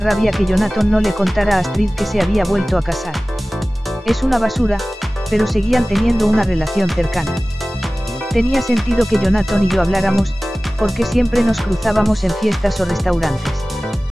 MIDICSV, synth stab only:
0, 0, Header, 1, 2, 480
1, 0, Start_track
1, 0, Key_signature, 0, "minor"
1, 0, Tempo, 468750
1, 827, Time_signature, 4, 2, 24, 8
1, 14439, End_track
2, 0, Start_track
2, 0, Title_t, "Synth stab"
2, 0, Program_c, 0, 62
2, 107, Note_on_c, 0, 65, 82
2, 107, Note_on_c, 0, 67, 75
2, 107, Note_on_c, 0, 69, 75
2, 107, Note_on_c, 0, 72, 76
2, 107, Note_on_c, 0, 76, 91
2, 246, Note_off_c, 0, 65, 0
2, 246, Note_off_c, 0, 67, 0
2, 246, Note_off_c, 0, 69, 0
2, 246, Note_off_c, 0, 72, 0
2, 246, Note_off_c, 0, 76, 0
2, 347, Note_on_c, 0, 64, 84
2, 347, Note_on_c, 0, 67, 77
2, 347, Note_on_c, 0, 71, 77
2, 347, Note_on_c, 0, 72, 78
2, 347, Note_on_c, 0, 74, 94
2, 690, Note_off_c, 0, 64, 0
2, 690, Note_off_c, 0, 67, 0
2, 690, Note_off_c, 0, 71, 0
2, 690, Note_off_c, 0, 72, 0
2, 690, Note_off_c, 0, 74, 0
2, 723, Note_on_c, 0, 64, 75
2, 723, Note_on_c, 0, 67, 68
2, 723, Note_on_c, 0, 71, 70
2, 723, Note_on_c, 0, 72, 69
2, 723, Note_on_c, 0, 79, 84
2, 832, Note_off_c, 0, 64, 0
2, 832, Note_off_c, 0, 67, 0
2, 832, Note_off_c, 0, 71, 0
2, 832, Note_off_c, 0, 72, 0
2, 832, Note_off_c, 0, 79, 0
2, 1067, Note_on_c, 0, 64, 90
2, 1067, Note_on_c, 0, 67, 78
2, 1067, Note_on_c, 0, 71, 80
2, 1067, Note_on_c, 0, 72, 81
2, 1067, Note_on_c, 0, 76, 99
2, 1206, Note_off_c, 0, 64, 0
2, 1206, Note_off_c, 0, 67, 0
2, 1206, Note_off_c, 0, 71, 0
2, 1206, Note_off_c, 0, 72, 0
2, 1206, Note_off_c, 0, 76, 0
2, 1443, Note_on_c, 0, 64, 79
2, 1443, Note_on_c, 0, 67, 71
2, 1443, Note_on_c, 0, 71, 72
2, 1443, Note_on_c, 0, 72, 72
2, 1443, Note_on_c, 0, 76, 88
2, 1552, Note_off_c, 0, 64, 0
2, 1552, Note_off_c, 0, 67, 0
2, 1552, Note_off_c, 0, 71, 0
2, 1552, Note_off_c, 0, 72, 0
2, 1552, Note_off_c, 0, 76, 0
2, 1683, Note_on_c, 0, 64, 78
2, 1683, Note_on_c, 0, 67, 73
2, 1683, Note_on_c, 0, 76, 86
2, 1684, Note_on_c, 0, 71, 73
2, 1684, Note_on_c, 0, 72, 72
2, 1792, Note_off_c, 0, 64, 0
2, 1792, Note_off_c, 0, 67, 0
2, 1792, Note_off_c, 0, 71, 0
2, 1792, Note_off_c, 0, 72, 0
2, 1792, Note_off_c, 0, 76, 0
2, 2027, Note_on_c, 0, 64, 81
2, 2027, Note_on_c, 0, 67, 75
2, 2027, Note_on_c, 0, 71, 75
2, 2027, Note_on_c, 0, 72, 74
2, 2028, Note_on_c, 0, 76, 90
2, 2166, Note_off_c, 0, 67, 0
2, 2166, Note_off_c, 0, 72, 0
2, 2167, Note_off_c, 0, 64, 0
2, 2167, Note_off_c, 0, 71, 0
2, 2167, Note_off_c, 0, 76, 0
2, 2267, Note_on_c, 0, 67, 78
2, 2267, Note_on_c, 0, 71, 77
2, 2267, Note_on_c, 0, 72, 78
2, 2267, Note_on_c, 0, 74, 95
2, 2268, Note_on_c, 0, 64, 85
2, 2610, Note_off_c, 0, 67, 0
2, 2610, Note_off_c, 0, 71, 0
2, 2610, Note_off_c, 0, 72, 0
2, 2610, Note_off_c, 0, 74, 0
2, 2611, Note_off_c, 0, 64, 0
2, 2643, Note_on_c, 0, 64, 75
2, 2643, Note_on_c, 0, 67, 68
2, 2643, Note_on_c, 0, 71, 69
2, 2643, Note_on_c, 0, 72, 70
2, 2643, Note_on_c, 0, 79, 83
2, 2735, Note_off_c, 0, 64, 0
2, 2735, Note_off_c, 0, 67, 0
2, 2735, Note_off_c, 0, 71, 0
2, 2735, Note_off_c, 0, 72, 0
2, 2735, Note_off_c, 0, 79, 0
2, 2987, Note_on_c, 0, 64, 89
2, 2987, Note_on_c, 0, 66, 79
2, 2987, Note_on_c, 0, 69, 83
2, 2987, Note_on_c, 0, 72, 80
2, 2988, Note_on_c, 0, 74, 97
2, 3126, Note_off_c, 0, 66, 0
2, 3126, Note_off_c, 0, 72, 0
2, 3127, Note_off_c, 0, 64, 0
2, 3127, Note_off_c, 0, 69, 0
2, 3127, Note_off_c, 0, 74, 0
2, 3363, Note_on_c, 0, 64, 78
2, 3363, Note_on_c, 0, 66, 72
2, 3363, Note_on_c, 0, 69, 73
2, 3363, Note_on_c, 0, 72, 72
2, 3363, Note_on_c, 0, 74, 86
2, 3472, Note_off_c, 0, 64, 0
2, 3472, Note_off_c, 0, 66, 0
2, 3472, Note_off_c, 0, 69, 0
2, 3472, Note_off_c, 0, 72, 0
2, 3472, Note_off_c, 0, 74, 0
2, 3603, Note_on_c, 0, 64, 78
2, 3603, Note_on_c, 0, 66, 73
2, 3603, Note_on_c, 0, 69, 73
2, 3603, Note_on_c, 0, 72, 72
2, 3603, Note_on_c, 0, 74, 85
2, 3712, Note_off_c, 0, 64, 0
2, 3712, Note_off_c, 0, 66, 0
2, 3712, Note_off_c, 0, 69, 0
2, 3712, Note_off_c, 0, 72, 0
2, 3712, Note_off_c, 0, 74, 0
2, 3947, Note_on_c, 0, 64, 78
2, 3947, Note_on_c, 0, 66, 75
2, 3947, Note_on_c, 0, 69, 76
2, 3947, Note_on_c, 0, 72, 76
2, 3947, Note_on_c, 0, 74, 90
2, 4086, Note_off_c, 0, 64, 0
2, 4086, Note_off_c, 0, 66, 0
2, 4086, Note_off_c, 0, 69, 0
2, 4086, Note_off_c, 0, 72, 0
2, 4086, Note_off_c, 0, 74, 0
2, 4187, Note_on_c, 0, 64, 84
2, 4187, Note_on_c, 0, 66, 80
2, 4187, Note_on_c, 0, 69, 78
2, 4187, Note_on_c, 0, 72, 76
2, 4187, Note_on_c, 0, 74, 94
2, 4530, Note_off_c, 0, 64, 0
2, 4530, Note_off_c, 0, 66, 0
2, 4530, Note_off_c, 0, 69, 0
2, 4530, Note_off_c, 0, 72, 0
2, 4530, Note_off_c, 0, 74, 0
2, 4563, Note_on_c, 0, 64, 74
2, 4563, Note_on_c, 0, 66, 67
2, 4563, Note_on_c, 0, 69, 68
2, 4563, Note_on_c, 0, 72, 69
2, 4563, Note_on_c, 0, 76, 82
2, 4655, Note_off_c, 0, 64, 0
2, 4655, Note_off_c, 0, 66, 0
2, 4655, Note_off_c, 0, 69, 0
2, 4655, Note_off_c, 0, 72, 0
2, 4655, Note_off_c, 0, 76, 0
2, 4907, Note_on_c, 0, 67, 90
2, 4907, Note_on_c, 0, 69, 82
2, 4907, Note_on_c, 0, 71, 81
2, 4907, Note_on_c, 0, 72, 81
2, 4907, Note_on_c, 0, 74, 97
2, 5046, Note_off_c, 0, 67, 0
2, 5046, Note_off_c, 0, 69, 0
2, 5046, Note_off_c, 0, 71, 0
2, 5046, Note_off_c, 0, 72, 0
2, 5046, Note_off_c, 0, 74, 0
2, 5283, Note_on_c, 0, 67, 79
2, 5283, Note_on_c, 0, 69, 72
2, 5283, Note_on_c, 0, 71, 73
2, 5283, Note_on_c, 0, 72, 71
2, 5283, Note_on_c, 0, 74, 87
2, 5392, Note_off_c, 0, 67, 0
2, 5392, Note_off_c, 0, 69, 0
2, 5392, Note_off_c, 0, 71, 0
2, 5392, Note_off_c, 0, 72, 0
2, 5392, Note_off_c, 0, 74, 0
2, 5523, Note_on_c, 0, 67, 80
2, 5523, Note_on_c, 0, 69, 72
2, 5523, Note_on_c, 0, 71, 72
2, 5523, Note_on_c, 0, 72, 71
2, 5523, Note_on_c, 0, 74, 86
2, 5632, Note_off_c, 0, 67, 0
2, 5632, Note_off_c, 0, 69, 0
2, 5632, Note_off_c, 0, 71, 0
2, 5632, Note_off_c, 0, 72, 0
2, 5632, Note_off_c, 0, 74, 0
2, 5867, Note_on_c, 0, 67, 82
2, 5867, Note_on_c, 0, 69, 76
2, 5867, Note_on_c, 0, 72, 73
2, 5867, Note_on_c, 0, 74, 90
2, 5868, Note_on_c, 0, 71, 74
2, 6006, Note_off_c, 0, 67, 0
2, 6006, Note_off_c, 0, 74, 0
2, 6007, Note_off_c, 0, 69, 0
2, 6007, Note_off_c, 0, 71, 0
2, 6007, Note_off_c, 0, 72, 0
2, 6107, Note_on_c, 0, 67, 85
2, 6107, Note_on_c, 0, 69, 79
2, 6107, Note_on_c, 0, 71, 76
2, 6107, Note_on_c, 0, 72, 78
2, 6107, Note_on_c, 0, 74, 94
2, 6450, Note_off_c, 0, 67, 0
2, 6450, Note_off_c, 0, 69, 0
2, 6450, Note_off_c, 0, 71, 0
2, 6450, Note_off_c, 0, 72, 0
2, 6450, Note_off_c, 0, 74, 0
2, 6483, Note_on_c, 0, 67, 77
2, 6483, Note_on_c, 0, 69, 68
2, 6483, Note_on_c, 0, 71, 69
2, 6483, Note_on_c, 0, 72, 71
2, 6483, Note_on_c, 0, 76, 85
2, 6575, Note_off_c, 0, 67, 0
2, 6575, Note_off_c, 0, 69, 0
2, 6575, Note_off_c, 0, 71, 0
2, 6575, Note_off_c, 0, 72, 0
2, 6575, Note_off_c, 0, 76, 0
2, 6827, Note_on_c, 0, 69, 81
2, 6828, Note_on_c, 0, 65, 85
2, 6828, Note_on_c, 0, 67, 79
2, 6828, Note_on_c, 0, 72, 81
2, 6828, Note_on_c, 0, 76, 96
2, 6967, Note_off_c, 0, 65, 0
2, 6967, Note_off_c, 0, 67, 0
2, 6967, Note_off_c, 0, 69, 0
2, 6967, Note_off_c, 0, 72, 0
2, 6967, Note_off_c, 0, 76, 0
2, 7203, Note_on_c, 0, 69, 72
2, 7203, Note_on_c, 0, 72, 70
2, 7204, Note_on_c, 0, 65, 80
2, 7204, Note_on_c, 0, 67, 73
2, 7204, Note_on_c, 0, 76, 85
2, 7312, Note_off_c, 0, 65, 0
2, 7312, Note_off_c, 0, 67, 0
2, 7312, Note_off_c, 0, 69, 0
2, 7312, Note_off_c, 0, 72, 0
2, 7312, Note_off_c, 0, 76, 0
2, 7443, Note_on_c, 0, 65, 78
2, 7443, Note_on_c, 0, 67, 72
2, 7443, Note_on_c, 0, 69, 73
2, 7443, Note_on_c, 0, 72, 73
2, 7443, Note_on_c, 0, 76, 87
2, 7552, Note_off_c, 0, 65, 0
2, 7552, Note_off_c, 0, 67, 0
2, 7552, Note_off_c, 0, 69, 0
2, 7552, Note_off_c, 0, 72, 0
2, 7552, Note_off_c, 0, 76, 0
2, 7787, Note_on_c, 0, 67, 74
2, 7788, Note_on_c, 0, 65, 82
2, 7788, Note_on_c, 0, 69, 76
2, 7788, Note_on_c, 0, 72, 74
2, 7788, Note_on_c, 0, 76, 89
2, 7927, Note_off_c, 0, 65, 0
2, 7927, Note_off_c, 0, 67, 0
2, 7927, Note_off_c, 0, 69, 0
2, 7927, Note_off_c, 0, 72, 0
2, 7927, Note_off_c, 0, 76, 0
2, 8028, Note_on_c, 0, 64, 86
2, 8028, Note_on_c, 0, 67, 77
2, 8028, Note_on_c, 0, 71, 75
2, 8028, Note_on_c, 0, 72, 77
2, 8028, Note_on_c, 0, 74, 92
2, 8371, Note_off_c, 0, 64, 0
2, 8371, Note_off_c, 0, 67, 0
2, 8371, Note_off_c, 0, 71, 0
2, 8371, Note_off_c, 0, 72, 0
2, 8371, Note_off_c, 0, 74, 0
2, 8403, Note_on_c, 0, 64, 75
2, 8403, Note_on_c, 0, 67, 67
2, 8403, Note_on_c, 0, 71, 71
2, 8403, Note_on_c, 0, 72, 67
2, 8403, Note_on_c, 0, 79, 84
2, 8512, Note_off_c, 0, 64, 0
2, 8512, Note_off_c, 0, 67, 0
2, 8512, Note_off_c, 0, 71, 0
2, 8512, Note_off_c, 0, 72, 0
2, 8512, Note_off_c, 0, 79, 0
2, 8748, Note_on_c, 0, 64, 90
2, 8748, Note_on_c, 0, 67, 81
2, 8748, Note_on_c, 0, 71, 82
2, 8748, Note_on_c, 0, 72, 80
2, 8748, Note_on_c, 0, 76, 97
2, 8887, Note_off_c, 0, 64, 0
2, 8887, Note_off_c, 0, 67, 0
2, 8887, Note_off_c, 0, 71, 0
2, 8887, Note_off_c, 0, 72, 0
2, 8887, Note_off_c, 0, 76, 0
2, 9124, Note_on_c, 0, 64, 79
2, 9124, Note_on_c, 0, 67, 71
2, 9124, Note_on_c, 0, 71, 73
2, 9124, Note_on_c, 0, 72, 72
2, 9124, Note_on_c, 0, 76, 90
2, 9232, Note_off_c, 0, 64, 0
2, 9232, Note_off_c, 0, 67, 0
2, 9232, Note_off_c, 0, 71, 0
2, 9232, Note_off_c, 0, 72, 0
2, 9232, Note_off_c, 0, 76, 0
2, 9363, Note_on_c, 0, 64, 78
2, 9363, Note_on_c, 0, 67, 70
2, 9363, Note_on_c, 0, 71, 72
2, 9363, Note_on_c, 0, 72, 72
2, 9363, Note_on_c, 0, 76, 88
2, 9472, Note_off_c, 0, 64, 0
2, 9472, Note_off_c, 0, 67, 0
2, 9472, Note_off_c, 0, 71, 0
2, 9472, Note_off_c, 0, 72, 0
2, 9472, Note_off_c, 0, 76, 0
2, 9707, Note_on_c, 0, 67, 76
2, 9708, Note_on_c, 0, 64, 81
2, 9708, Note_on_c, 0, 71, 76
2, 9708, Note_on_c, 0, 72, 76
2, 9708, Note_on_c, 0, 76, 88
2, 9847, Note_off_c, 0, 64, 0
2, 9847, Note_off_c, 0, 67, 0
2, 9847, Note_off_c, 0, 71, 0
2, 9847, Note_off_c, 0, 72, 0
2, 9847, Note_off_c, 0, 76, 0
2, 9948, Note_on_c, 0, 64, 84
2, 9948, Note_on_c, 0, 67, 80
2, 9948, Note_on_c, 0, 71, 75
2, 9948, Note_on_c, 0, 72, 78
2, 9948, Note_on_c, 0, 74, 93
2, 10291, Note_off_c, 0, 64, 0
2, 10291, Note_off_c, 0, 67, 0
2, 10291, Note_off_c, 0, 71, 0
2, 10291, Note_off_c, 0, 72, 0
2, 10291, Note_off_c, 0, 74, 0
2, 10323, Note_on_c, 0, 64, 73
2, 10323, Note_on_c, 0, 79, 83
2, 10324, Note_on_c, 0, 67, 71
2, 10324, Note_on_c, 0, 71, 68
2, 10324, Note_on_c, 0, 72, 70
2, 10415, Note_off_c, 0, 64, 0
2, 10415, Note_off_c, 0, 67, 0
2, 10415, Note_off_c, 0, 71, 0
2, 10415, Note_off_c, 0, 72, 0
2, 10415, Note_off_c, 0, 79, 0
2, 10668, Note_on_c, 0, 64, 85
2, 10668, Note_on_c, 0, 66, 80
2, 10668, Note_on_c, 0, 69, 80
2, 10668, Note_on_c, 0, 72, 78
2, 10668, Note_on_c, 0, 74, 95
2, 10807, Note_off_c, 0, 64, 0
2, 10807, Note_off_c, 0, 66, 0
2, 10807, Note_off_c, 0, 69, 0
2, 10807, Note_off_c, 0, 72, 0
2, 10807, Note_off_c, 0, 74, 0
2, 11044, Note_on_c, 0, 64, 79
2, 11044, Note_on_c, 0, 66, 73
2, 11044, Note_on_c, 0, 69, 72
2, 11044, Note_on_c, 0, 72, 74
2, 11044, Note_on_c, 0, 74, 86
2, 11152, Note_off_c, 0, 64, 0
2, 11152, Note_off_c, 0, 66, 0
2, 11152, Note_off_c, 0, 69, 0
2, 11152, Note_off_c, 0, 72, 0
2, 11152, Note_off_c, 0, 74, 0
2, 11283, Note_on_c, 0, 64, 79
2, 11283, Note_on_c, 0, 74, 84
2, 11284, Note_on_c, 0, 66, 75
2, 11284, Note_on_c, 0, 69, 75
2, 11284, Note_on_c, 0, 72, 71
2, 11392, Note_off_c, 0, 64, 0
2, 11392, Note_off_c, 0, 66, 0
2, 11392, Note_off_c, 0, 69, 0
2, 11392, Note_off_c, 0, 72, 0
2, 11392, Note_off_c, 0, 74, 0
2, 11628, Note_on_c, 0, 64, 83
2, 11628, Note_on_c, 0, 66, 74
2, 11628, Note_on_c, 0, 69, 74
2, 11628, Note_on_c, 0, 72, 75
2, 11628, Note_on_c, 0, 74, 89
2, 11767, Note_off_c, 0, 64, 0
2, 11767, Note_off_c, 0, 66, 0
2, 11767, Note_off_c, 0, 69, 0
2, 11767, Note_off_c, 0, 72, 0
2, 11767, Note_off_c, 0, 74, 0
2, 11867, Note_on_c, 0, 72, 78
2, 11868, Note_on_c, 0, 64, 84
2, 11868, Note_on_c, 0, 66, 75
2, 11868, Note_on_c, 0, 69, 80
2, 11868, Note_on_c, 0, 74, 95
2, 12210, Note_off_c, 0, 72, 0
2, 12211, Note_off_c, 0, 64, 0
2, 12211, Note_off_c, 0, 66, 0
2, 12211, Note_off_c, 0, 69, 0
2, 12211, Note_off_c, 0, 74, 0
2, 12243, Note_on_c, 0, 64, 77
2, 12243, Note_on_c, 0, 66, 71
2, 12243, Note_on_c, 0, 69, 70
2, 12243, Note_on_c, 0, 72, 70
2, 12243, Note_on_c, 0, 76, 83
2, 12335, Note_off_c, 0, 64, 0
2, 12335, Note_off_c, 0, 66, 0
2, 12335, Note_off_c, 0, 69, 0
2, 12335, Note_off_c, 0, 72, 0
2, 12335, Note_off_c, 0, 76, 0
2, 12588, Note_on_c, 0, 67, 87
2, 12588, Note_on_c, 0, 69, 81
2, 12588, Note_on_c, 0, 71, 82
2, 12588, Note_on_c, 0, 72, 80
2, 12588, Note_on_c, 0, 74, 98
2, 12727, Note_off_c, 0, 67, 0
2, 12727, Note_off_c, 0, 69, 0
2, 12727, Note_off_c, 0, 71, 0
2, 12727, Note_off_c, 0, 72, 0
2, 12727, Note_off_c, 0, 74, 0
2, 12963, Note_on_c, 0, 67, 80
2, 12963, Note_on_c, 0, 69, 72
2, 12963, Note_on_c, 0, 71, 73
2, 12963, Note_on_c, 0, 72, 72
2, 12963, Note_on_c, 0, 74, 88
2, 13072, Note_off_c, 0, 67, 0
2, 13072, Note_off_c, 0, 69, 0
2, 13072, Note_off_c, 0, 71, 0
2, 13072, Note_off_c, 0, 72, 0
2, 13072, Note_off_c, 0, 74, 0
2, 13203, Note_on_c, 0, 67, 79
2, 13203, Note_on_c, 0, 69, 72
2, 13203, Note_on_c, 0, 71, 72
2, 13203, Note_on_c, 0, 72, 73
2, 13203, Note_on_c, 0, 74, 86
2, 13312, Note_off_c, 0, 67, 0
2, 13312, Note_off_c, 0, 69, 0
2, 13312, Note_off_c, 0, 71, 0
2, 13312, Note_off_c, 0, 72, 0
2, 13312, Note_off_c, 0, 74, 0
2, 13547, Note_on_c, 0, 67, 82
2, 13547, Note_on_c, 0, 71, 74
2, 13548, Note_on_c, 0, 69, 75
2, 13548, Note_on_c, 0, 72, 75
2, 13548, Note_on_c, 0, 74, 90
2, 13687, Note_off_c, 0, 67, 0
2, 13687, Note_off_c, 0, 69, 0
2, 13687, Note_off_c, 0, 71, 0
2, 13687, Note_off_c, 0, 72, 0
2, 13687, Note_off_c, 0, 74, 0
2, 13788, Note_on_c, 0, 67, 88
2, 13788, Note_on_c, 0, 69, 78
2, 13788, Note_on_c, 0, 71, 78
2, 13788, Note_on_c, 0, 72, 80
2, 13788, Note_on_c, 0, 74, 91
2, 14131, Note_off_c, 0, 67, 0
2, 14131, Note_off_c, 0, 69, 0
2, 14131, Note_off_c, 0, 71, 0
2, 14131, Note_off_c, 0, 72, 0
2, 14131, Note_off_c, 0, 74, 0
2, 14163, Note_on_c, 0, 67, 75
2, 14163, Note_on_c, 0, 69, 68
2, 14163, Note_on_c, 0, 71, 67
2, 14163, Note_on_c, 0, 72, 69
2, 14163, Note_on_c, 0, 76, 81
2, 14255, Note_off_c, 0, 67, 0
2, 14255, Note_off_c, 0, 69, 0
2, 14255, Note_off_c, 0, 71, 0
2, 14255, Note_off_c, 0, 72, 0
2, 14255, Note_off_c, 0, 76, 0
2, 14439, End_track
0, 0, End_of_file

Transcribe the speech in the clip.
rabia que Jonathan no le contara a Astrid que se había vuelto a casar. Es una basura, pero seguían teniendo una relación cercana. Tenía sentido que Jonathan y yo habláramos, porque siempre nos cruzábamos en fiestas o restaurantes.